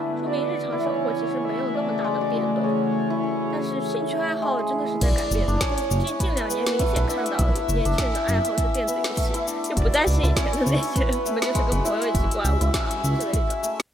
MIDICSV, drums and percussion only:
0, 0, Header, 1, 2, 480
1, 0, Start_track
1, 0, Tempo, 594059
1, 213, Time_signature, 4, 2, 24, 8
1, 11167, End_track
2, 0, Start_track
2, 0, Title_t, "Drums"
2, 4051, Note_on_c, 9, 36, 110
2, 4051, Note_on_c, 9, 42, 67
2, 4051, Note_on_c, 9, 49, 92
2, 4056, Note_on_c, 9, 82, 41
2, 4132, Note_off_c, 9, 36, 0
2, 4132, Note_off_c, 9, 42, 0
2, 4132, Note_off_c, 9, 49, 0
2, 4137, Note_off_c, 9, 82, 0
2, 4186, Note_on_c, 9, 42, 43
2, 4190, Note_on_c, 9, 82, 21
2, 4266, Note_off_c, 9, 42, 0
2, 4271, Note_off_c, 9, 82, 0
2, 4295, Note_on_c, 9, 82, 83
2, 4376, Note_off_c, 9, 82, 0
2, 4430, Note_on_c, 9, 82, 31
2, 4511, Note_off_c, 9, 82, 0
2, 4531, Note_on_c, 9, 36, 106
2, 4531, Note_on_c, 9, 38, 90
2, 4531, Note_on_c, 9, 42, 72
2, 4536, Note_on_c, 9, 82, 47
2, 4612, Note_off_c, 9, 36, 0
2, 4612, Note_off_c, 9, 38, 0
2, 4612, Note_off_c, 9, 42, 0
2, 4617, Note_off_c, 9, 82, 0
2, 4668, Note_on_c, 9, 42, 45
2, 4672, Note_on_c, 9, 82, 23
2, 4748, Note_off_c, 9, 42, 0
2, 4753, Note_off_c, 9, 82, 0
2, 4775, Note_on_c, 9, 82, 78
2, 4856, Note_off_c, 9, 82, 0
2, 4906, Note_on_c, 9, 42, 34
2, 4910, Note_on_c, 9, 82, 35
2, 4987, Note_off_c, 9, 42, 0
2, 4991, Note_off_c, 9, 82, 0
2, 5011, Note_on_c, 9, 36, 103
2, 5011, Note_on_c, 9, 42, 66
2, 5016, Note_on_c, 9, 82, 42
2, 5091, Note_off_c, 9, 36, 0
2, 5092, Note_off_c, 9, 42, 0
2, 5097, Note_off_c, 9, 82, 0
2, 5147, Note_on_c, 9, 42, 42
2, 5152, Note_on_c, 9, 82, 22
2, 5228, Note_off_c, 9, 42, 0
2, 5232, Note_off_c, 9, 82, 0
2, 5255, Note_on_c, 9, 82, 79
2, 5335, Note_off_c, 9, 82, 0
2, 5386, Note_on_c, 9, 38, 78
2, 5386, Note_on_c, 9, 42, 33
2, 5390, Note_on_c, 9, 82, 33
2, 5466, Note_off_c, 9, 38, 0
2, 5466, Note_off_c, 9, 42, 0
2, 5471, Note_off_c, 9, 82, 0
2, 5489, Note_on_c, 9, 42, 65
2, 5491, Note_on_c, 9, 36, 110
2, 5494, Note_on_c, 9, 82, 40
2, 5570, Note_off_c, 9, 42, 0
2, 5571, Note_off_c, 9, 36, 0
2, 5575, Note_off_c, 9, 82, 0
2, 5625, Note_on_c, 9, 42, 50
2, 5629, Note_on_c, 9, 82, 24
2, 5705, Note_off_c, 9, 42, 0
2, 5710, Note_off_c, 9, 82, 0
2, 5734, Note_on_c, 9, 82, 79
2, 5815, Note_off_c, 9, 82, 0
2, 5865, Note_on_c, 9, 42, 33
2, 5870, Note_on_c, 9, 82, 34
2, 5946, Note_off_c, 9, 42, 0
2, 5950, Note_off_c, 9, 82, 0
2, 5970, Note_on_c, 9, 36, 112
2, 5970, Note_on_c, 9, 42, 61
2, 5974, Note_on_c, 9, 82, 41
2, 6050, Note_off_c, 9, 42, 0
2, 6051, Note_off_c, 9, 36, 0
2, 6055, Note_off_c, 9, 82, 0
2, 6105, Note_on_c, 9, 42, 45
2, 6109, Note_on_c, 9, 82, 23
2, 6186, Note_off_c, 9, 42, 0
2, 6190, Note_off_c, 9, 82, 0
2, 6214, Note_on_c, 9, 82, 83
2, 6295, Note_off_c, 9, 82, 0
2, 6345, Note_on_c, 9, 42, 31
2, 6350, Note_on_c, 9, 82, 31
2, 6426, Note_off_c, 9, 42, 0
2, 6431, Note_off_c, 9, 82, 0
2, 6450, Note_on_c, 9, 36, 116
2, 6450, Note_on_c, 9, 38, 88
2, 6450, Note_on_c, 9, 42, 73
2, 6455, Note_on_c, 9, 82, 50
2, 6531, Note_off_c, 9, 36, 0
2, 6531, Note_off_c, 9, 38, 0
2, 6531, Note_off_c, 9, 42, 0
2, 6536, Note_off_c, 9, 82, 0
2, 6586, Note_on_c, 9, 42, 44
2, 6590, Note_on_c, 9, 82, 24
2, 6666, Note_off_c, 9, 42, 0
2, 6671, Note_off_c, 9, 82, 0
2, 6695, Note_on_c, 9, 82, 79
2, 6775, Note_off_c, 9, 82, 0
2, 6825, Note_on_c, 9, 42, 35
2, 6830, Note_on_c, 9, 82, 37
2, 6906, Note_off_c, 9, 42, 0
2, 6911, Note_off_c, 9, 82, 0
2, 6930, Note_on_c, 9, 42, 66
2, 6931, Note_on_c, 9, 36, 106
2, 6935, Note_on_c, 9, 82, 46
2, 7011, Note_off_c, 9, 42, 0
2, 7012, Note_off_c, 9, 36, 0
2, 7016, Note_off_c, 9, 82, 0
2, 7066, Note_on_c, 9, 42, 42
2, 7071, Note_on_c, 9, 82, 20
2, 7147, Note_off_c, 9, 42, 0
2, 7151, Note_off_c, 9, 82, 0
2, 7175, Note_on_c, 9, 82, 85
2, 7256, Note_off_c, 9, 82, 0
2, 7307, Note_on_c, 9, 38, 85
2, 7307, Note_on_c, 9, 42, 31
2, 7312, Note_on_c, 9, 82, 34
2, 7388, Note_off_c, 9, 38, 0
2, 7388, Note_off_c, 9, 42, 0
2, 7393, Note_off_c, 9, 82, 0
2, 7411, Note_on_c, 9, 36, 114
2, 7412, Note_on_c, 9, 42, 69
2, 7416, Note_on_c, 9, 82, 43
2, 7492, Note_off_c, 9, 36, 0
2, 7492, Note_off_c, 9, 42, 0
2, 7497, Note_off_c, 9, 82, 0
2, 7548, Note_on_c, 9, 42, 48
2, 7553, Note_on_c, 9, 82, 25
2, 7629, Note_off_c, 9, 42, 0
2, 7634, Note_off_c, 9, 82, 0
2, 7657, Note_on_c, 9, 82, 83
2, 7738, Note_off_c, 9, 82, 0
2, 7790, Note_on_c, 9, 42, 33
2, 7795, Note_on_c, 9, 82, 35
2, 7871, Note_off_c, 9, 42, 0
2, 7876, Note_off_c, 9, 82, 0
2, 7892, Note_on_c, 9, 36, 115
2, 7893, Note_on_c, 9, 42, 61
2, 7898, Note_on_c, 9, 82, 44
2, 7973, Note_off_c, 9, 36, 0
2, 7974, Note_off_c, 9, 42, 0
2, 7979, Note_off_c, 9, 82, 0
2, 8029, Note_on_c, 9, 42, 45
2, 8034, Note_on_c, 9, 82, 25
2, 8110, Note_off_c, 9, 42, 0
2, 8115, Note_off_c, 9, 82, 0
2, 8139, Note_on_c, 9, 82, 77
2, 8220, Note_off_c, 9, 82, 0
2, 8277, Note_on_c, 9, 82, 32
2, 8357, Note_off_c, 9, 82, 0
2, 8373, Note_on_c, 9, 36, 116
2, 8376, Note_on_c, 9, 38, 88
2, 8376, Note_on_c, 9, 42, 67
2, 8380, Note_on_c, 9, 82, 48
2, 8454, Note_off_c, 9, 36, 0
2, 8457, Note_off_c, 9, 38, 0
2, 8457, Note_off_c, 9, 42, 0
2, 8461, Note_off_c, 9, 82, 0
2, 8511, Note_on_c, 9, 42, 42
2, 8515, Note_on_c, 9, 82, 23
2, 8592, Note_off_c, 9, 42, 0
2, 8596, Note_off_c, 9, 82, 0
2, 8619, Note_on_c, 9, 82, 79
2, 8700, Note_off_c, 9, 82, 0
2, 8748, Note_on_c, 9, 42, 34
2, 8753, Note_on_c, 9, 82, 37
2, 8829, Note_off_c, 9, 42, 0
2, 8833, Note_off_c, 9, 82, 0
2, 8853, Note_on_c, 9, 36, 112
2, 8854, Note_on_c, 9, 42, 63
2, 8858, Note_on_c, 9, 82, 48
2, 8934, Note_off_c, 9, 36, 0
2, 8935, Note_off_c, 9, 42, 0
2, 8939, Note_off_c, 9, 82, 0
2, 8989, Note_on_c, 9, 42, 44
2, 8994, Note_on_c, 9, 82, 23
2, 9070, Note_off_c, 9, 42, 0
2, 9075, Note_off_c, 9, 82, 0
2, 9098, Note_on_c, 9, 82, 81
2, 9178, Note_off_c, 9, 82, 0
2, 9228, Note_on_c, 9, 38, 83
2, 9228, Note_on_c, 9, 42, 32
2, 9233, Note_on_c, 9, 82, 36
2, 9309, Note_off_c, 9, 38, 0
2, 9309, Note_off_c, 9, 42, 0
2, 9313, Note_off_c, 9, 82, 0
2, 9333, Note_on_c, 9, 36, 116
2, 9333, Note_on_c, 9, 42, 66
2, 9338, Note_on_c, 9, 82, 47
2, 9414, Note_off_c, 9, 36, 0
2, 9414, Note_off_c, 9, 42, 0
2, 9418, Note_off_c, 9, 82, 0
2, 9469, Note_on_c, 9, 42, 49
2, 9473, Note_on_c, 9, 82, 25
2, 9550, Note_off_c, 9, 42, 0
2, 9554, Note_off_c, 9, 82, 0
2, 9579, Note_on_c, 9, 82, 86
2, 9660, Note_off_c, 9, 82, 0
2, 9709, Note_on_c, 9, 42, 30
2, 9714, Note_on_c, 9, 82, 35
2, 9790, Note_off_c, 9, 42, 0
2, 9795, Note_off_c, 9, 82, 0
2, 9814, Note_on_c, 9, 36, 117
2, 9816, Note_on_c, 9, 42, 61
2, 9821, Note_on_c, 9, 82, 44
2, 9895, Note_off_c, 9, 36, 0
2, 9897, Note_off_c, 9, 42, 0
2, 9901, Note_off_c, 9, 82, 0
2, 9949, Note_on_c, 9, 42, 42
2, 9954, Note_on_c, 9, 82, 23
2, 10030, Note_off_c, 9, 42, 0
2, 10035, Note_off_c, 9, 82, 0
2, 10059, Note_on_c, 9, 82, 77
2, 10140, Note_off_c, 9, 82, 0
2, 10190, Note_on_c, 9, 42, 29
2, 10194, Note_on_c, 9, 82, 33
2, 10270, Note_off_c, 9, 42, 0
2, 10275, Note_off_c, 9, 82, 0
2, 10294, Note_on_c, 9, 36, 114
2, 10294, Note_on_c, 9, 38, 82
2, 10294, Note_on_c, 9, 42, 70
2, 10299, Note_on_c, 9, 82, 47
2, 10374, Note_off_c, 9, 36, 0
2, 10375, Note_off_c, 9, 38, 0
2, 10375, Note_off_c, 9, 42, 0
2, 10379, Note_off_c, 9, 82, 0
2, 10430, Note_on_c, 9, 42, 40
2, 10434, Note_on_c, 9, 82, 21
2, 10510, Note_off_c, 9, 42, 0
2, 10515, Note_off_c, 9, 82, 0
2, 10540, Note_on_c, 9, 82, 80
2, 10621, Note_off_c, 9, 82, 0
2, 10670, Note_on_c, 9, 42, 30
2, 10674, Note_on_c, 9, 82, 36
2, 10750, Note_off_c, 9, 42, 0
2, 10755, Note_off_c, 9, 82, 0
2, 10774, Note_on_c, 9, 36, 113
2, 10775, Note_on_c, 9, 42, 60
2, 10779, Note_on_c, 9, 82, 44
2, 10855, Note_off_c, 9, 36, 0
2, 10855, Note_off_c, 9, 42, 0
2, 10860, Note_off_c, 9, 82, 0
2, 10910, Note_on_c, 9, 42, 42
2, 10915, Note_on_c, 9, 82, 22
2, 10991, Note_off_c, 9, 42, 0
2, 10995, Note_off_c, 9, 82, 0
2, 11019, Note_on_c, 9, 82, 80
2, 11099, Note_off_c, 9, 82, 0
2, 11167, End_track
0, 0, End_of_file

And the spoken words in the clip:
说明日常生活其实没有那么大的变动。嗯但是兴趣爱好真的是在改变的，就近近两年明显看到有年轻人的爱好是电子游戏，就不再是以前的那些 什么就是跟朋友一起过来玩啊嗯之类的。